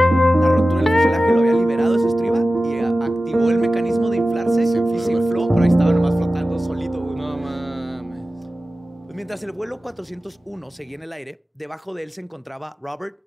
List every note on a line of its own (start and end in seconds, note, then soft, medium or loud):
0.00 1.25 F2 medium
0.00 1.25 F3 medium
0.00 0.11 C4 medium
0.00 0.78 C5 medium
0.00 1.25 C5 medium
0.11 0.56 C4 medium
0.34 0.79 D#4 medium
0.58 1.03 C4 medium
0.81 1.27 D#4 medium
0.86 4.44 A#4 medium
1.04 1.28 C4 medium
1.28 1.76 A#3 medium
1.52 2.02 F4 medium
1.78 2.26 A#3 medium
2.03 2.53 F4 medium
2.28 2.78 A#3 medium
2.55 3.05 F4 medium
2.80 3.32 A#3 medium
3.06 3.60 F4 soft
3.33 3.87 A#3 medium
3.61 4.16 F4 medium
3.89 4.45 A#3 medium
4.17 4.74 F4 medium
4.46 5.04 A#3 medium
4.76 5.35 F4 soft
5.05 5.65 A#3 medium
5.37 5.67 F4 soft
5.49 9.86 A#1 medium
5.57 9.94 F2 medium
5.64 10.01 F3 medium
5.71 10.08 C4 medium
5.78 10.15 D4 medium
5.86 10.23 A#4 medium